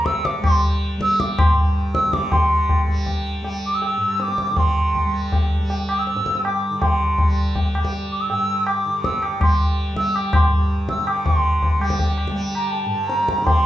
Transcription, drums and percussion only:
0.06 tabla ke
0.25 tabla ke
0.44 tabla na, tabla ge
1.01 tabla ke
1.20 tabla ke
1.39 tabla na, tabla ge
1.95 tabla ke
2.13 tabla ke
2.32 tabla tin, tabla ge
2.69 tabla tin, tabla ge
3.06 tabla tin, tabla ge
3.44 tabla tin
3.82 tabla tin
4.20 tabla te
4.28 tabla te
4.38 tabla ke
4.47 tabla te
4.57 tabla tin, tabla ge
4.95 tabla tin, tabla ge
5.32 tabla tin, tabla ge
5.70 tabla tin
5.89 tabla na
6.07 tabla te
6.17 tabla te
6.26 tabla ke
6.35 tabla te
6.45 tabla na
6.82 tabla tin, tabla ge
7.18 tabla tin, tabla ge
7.56 tabla tin, tabla ge
7.75 tabla na
7.85 tabla ke
7.93 tabla tin
8.30 tabla tin
8.67 tabla na
9.04 tabla ke
9.22 tabla na
9.41 tabla na, tabla ge
9.96 tabla ke
10.16 tabla na
10.33 tabla na, tabla ge
10.89 tabla ke
11.07 tabla na
11.26 tabla tin, tabla ge
11.63 tabla tin, tabla ge
11.81 tabla na
11.90 tabla ke
11.99 tabla tin, tabla ge
12.18 tabla na
12.27 tabla ke
12.36 tabla tin
12.55 tabla na
12.73 tabla tin
13.09 tabla te
13.20 tabla te
13.28 tabla ke
13.38 tabla te
13.47 tabla tin, tabla ge

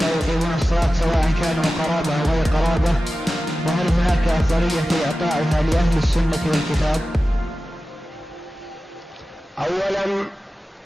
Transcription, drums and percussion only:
0.00 snare, closed hi-hat
0.21 kick, snare, closed hi-hat
0.41 closed hi-hat
0.62 kick, closed hi-hat
0.82 kick, closed hi-hat
1.02 closed hi-hat
1.14 kick
1.23 closed hi-hat
1.43 open hi-hat
1.64 snare, closed hi-hat
1.84 closed hi-hat
2.04 closed hi-hat
2.25 kick, closed hi-hat
2.45 kick, closed hi-hat
2.66 closed hi-hat
2.77 kick
2.86 closed hi-hat
3.07 open hi-hat
3.27 snare, closed hi-hat
3.47 snare, closed hi-hat
3.68 closed hi-hat
3.88 kick, closed hi-hat
4.09 kick, closed hi-hat
4.29 closed hi-hat
4.40 kick
4.49 closed hi-hat
4.70 open hi-hat
4.90 snare, closed hi-hat
5.11 closed hi-hat
5.31 closed hi-hat
5.51 kick, closed hi-hat
5.72 kick, closed hi-hat
5.92 closed hi-hat
6.03 kick
6.13 closed hi-hat
6.33 open hi-hat
6.53 snare, closed hi-hat
6.74 kick, snare, closed hi-hat
6.94 closed hi-hat
7.15 kick

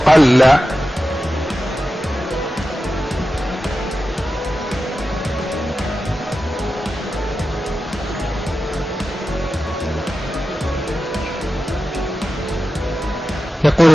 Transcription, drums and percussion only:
0.16 closed hi-hat
0.43 kick, snare, closed hi-hat
0.70 closed hi-hat
0.97 kick, closed hi-hat
1.10 snare
1.23 closed hi-hat
1.50 kick, snare, closed hi-hat
1.77 closed hi-hat
2.04 kick, closed hi-hat
2.31 closed hi-hat
2.57 kick, snare, closed hi-hat
2.84 closed hi-hat
3.11 kick, closed hi-hat
3.38 closed hi-hat
3.64 kick, snare, closed hi-hat
3.91 closed hi-hat
4.18 kick, closed hi-hat
4.45 closed hi-hat
4.71 kick, snare, closed hi-hat
4.98 closed hi-hat
5.25 kick, closed hi-hat
5.38 snare
5.52 closed hi-hat
5.79 kick, snare, closed hi-hat
6.05 closed hi-hat
6.32 kick, closed hi-hat
6.59 closed hi-hat
6.86 kick, snare, closed hi-hat
7.13 closed hi-hat
7.39 kick, closed hi-hat
7.66 closed hi-hat
7.93 kick, snare, closed hi-hat
8.20 closed hi-hat
8.46 kick, closed hi-hat
8.73 closed hi-hat
9.00 kick, snare, closed hi-hat
9.27 closed hi-hat
9.54 kick, closed hi-hat
9.67 snare
9.80 closed hi-hat
10.07 kick, snare, closed hi-hat
10.34 closed hi-hat
10.61 kick, closed hi-hat
10.88 closed hi-hat
11.14 kick, snare, closed hi-hat
11.41 closed hi-hat
11.68 kick, closed hi-hat
11.95 closed hi-hat
12.22 kick, snare, closed hi-hat
12.49 closed hi-hat
12.75 kick, closed hi-hat
13.02 closed hi-hat
13.29 kick, snare, closed hi-hat

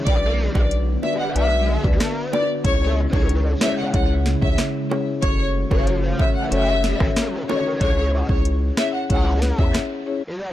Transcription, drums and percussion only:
0.07 kick, closed hi-hat
0.55 kick, high bongo
0.71 closed hi-hat
1.03 low bongo
1.36 closed hi-hat
1.84 kick
2.00 cross-stick, snare, closed hi-hat
2.33 high bongo, low bongo
2.65 kick, closed hi-hat
3.13 kick, high bongo
3.29 closed hi-hat
3.61 cross-stick, snare, low bongo
3.94 kick, closed hi-hat
4.26 snare
4.42 kick
4.58 cross-stick, snare, closed hi-hat
4.91 high bongo, low bongo
5.22 kick, closed hi-hat
5.71 kick, high bongo
5.87 closed hi-hat
6.19 kick, low bongo
6.52 closed hi-hat
6.84 snare
7.00 kick, cross-stick
7.16 cross-stick, snare, closed hi-hat
7.49 high bongo, low bongo
7.81 kick, closed hi-hat
8.29 kick
8.45 closed hi-hat
8.77 cross-stick, snare
9.10 kick, closed hi-hat
9.42 snare
9.59 kick
9.74 cross-stick, snare, closed hi-hat

